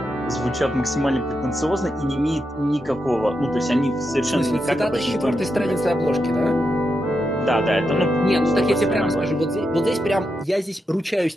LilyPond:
<<
  \new Staff \with { instrumentName = "Trumpet" } { \time 3/4 \key g \major \tempo 4 = 70 fis'2 r4 | b'2 a'4 | b'2 c''4~ | c''4. r8 b'4 | }
  \new Staff \with { instrumentName = "Trumpet" } { \time 3/4 \key g \major d'4 a8 c'8 d'4 | g'4 b'4 a'4 | g'4 g'4 a'4 | g'4 b'8 r8 a'8 g'8 | }
  \new Staff \with { instrumentName = "French horn" } { \time 3/4 \key g \major a2~ a8 r8 | b4. e'8 d'8 c'8 | b2 a4 | b4 d'8 d'8 e'8 r8 | }
  \new Staff \with { instrumentName = "Euphonium" } { \clef bass \time 3/4 \key g \major d2~ d8 r8 | d8 e8 d8 c8 d4 | d4 e8 d8 d8 e8 | d8 d8 b,8 r8 b,4 | }
  \new Staff \with { instrumentName = "Bass trombone" } { \clef bass \time 3/4 \key g \major d,2~ d,8 r8 | g,,2 fis,,4 | g,,2 fis,,4 | g,,4. r8 e,4 | }
>>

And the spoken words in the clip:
звучат максимально претенциозно и не имеют никакого, ну, то есть они совершенно смысле, никак цитаты с четвертой страницы обложки, да? Да, да, это, ну... Не, ну так я тебе прямо скажу, вот здесь, вот здесь прям, я здесь ручаюсь